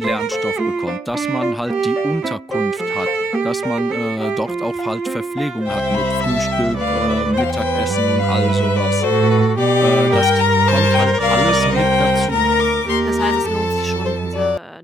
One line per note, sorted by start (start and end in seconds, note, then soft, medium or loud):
0.04 0.48 A3 medium
0.04 0.18 C5 medium
0.18 0.31 A#4 medium
0.32 0.61 A4 medium
0.32 0.53 C5 medium
0.32 0.54 F5 soft
0.59 1.03 A3 medium
0.59 0.87 F4 medium
0.87 0.95 D4 medium
0.87 1.08 C5 medium
0.87 1.09 F5 medium
1.14 1.58 D4 medium
1.14 1.41 D4 medium
1.42 1.50 F4 medium
1.42 1.62 D5 medium
1.42 1.63 F5 medium
1.68 2.13 A#3 medium
1.68 2.23 G4 medium
1.97 2.17 D5 medium
1.97 2.18 F5 medium
2.24 2.68 C4 medium
2.24 2.32 E4 medium
2.51 2.78 G4 medium
2.51 2.72 C5 medium
2.51 2.73 E5 medium
2.79 3.23 F3 medium
2.79 3.36 A4 medium
3.07 3.28 C5 medium
3.07 3.28 F5 medium
3.33 3.79 A#3 medium
3.33 3.65 G4 medium
3.63 3.79 A#4 medium
3.63 3.84 D5 soft
3.63 3.85 G5 soft
3.78 3.93 G4 medium
3.90 4.37 C4 soft
3.90 4.19 A4 medium
4.20 4.48 G4 medium
4.20 4.43 E5 soft
4.20 4.42 A#5 soft
4.48 4.95 F3 medium
4.48 5.35 F4 medium
4.79 5.01 F5 soft
4.79 5.01 A5 soft
5.06 5.14 C4 soft
5.36 5.63 F4 soft
5.36 5.59 F5 soft
5.36 5.59 A5 soft
5.63 6.81 C2 medium
5.63 6.22 C5 medium
5.63 5.96 G5 medium
5.67 6.76 E5 medium
5.94 6.26 B5 medium
6.21 6.76 E5 medium
6.21 6.52 A5 medium
6.52 6.60 G5 medium
6.77 7.37 D2 medium
6.77 7.31 B4 medium
6.77 7.32 D5 medium
6.77 7.08 F5 medium
7.09 7.17 E5 medium
7.33 7.92 E2 medium
7.33 7.41 C5 medium
7.33 7.88 C5 medium
7.37 7.44 G5 medium
7.43 7.51 F5 medium
7.50 7.91 G5 medium
7.63 8.99 B4 medium
7.91 9.05 G2 medium
7.91 8.99 B4 medium
7.91 8.19 D5 medium
8.21 8.50 F5 medium
8.49 8.78 E5 medium
8.76 9.05 D5 loud
9.03 9.58 A2 medium
9.03 9.55 F#4 medium
9.03 9.57 A4 medium
9.03 9.31 C5 loud
9.31 9.39 B4 medium
9.58 10.14 B2 medium
9.58 10.14 G4 medium
9.58 10.09 G4 medium
9.58 10.12 D5 loud
10.12 11.21 G2 medium
10.12 12.27 A#4 medium
10.12 10.69 A#4 medium
10.12 10.42 G5 loud
10.40 10.69 A#5 loud
10.68 11.20 C5 medium
10.68 10.94 A5 loud
10.95 11.03 G5 loud
11.21 12.29 C2 medium
11.21 11.73 D5 medium
11.21 11.50 F5 loud
11.49 11.78 D#5 medium
11.74 12.29 C5 medium
11.74 12.31 G5 loud
12.31 12.84 D2 medium
12.31 12.87 A#4 medium
12.31 12.84 A#4 medium
12.31 12.62 A#5 medium
12.60 12.88 D6 medium
12.87 13.45 D#2 medium
12.87 13.48 G4 medium
12.87 13.47 A#4 medium
12.87 12.97 C6 medium
13.18 13.46 A#5 medium
13.45 14.42 F2 medium
13.45 13.99 A4 medium
13.45 14.35 A4 medium
13.45 14.34 A5 medium
14.05 14.13 C5 medium
14.35 14.57 D5 medium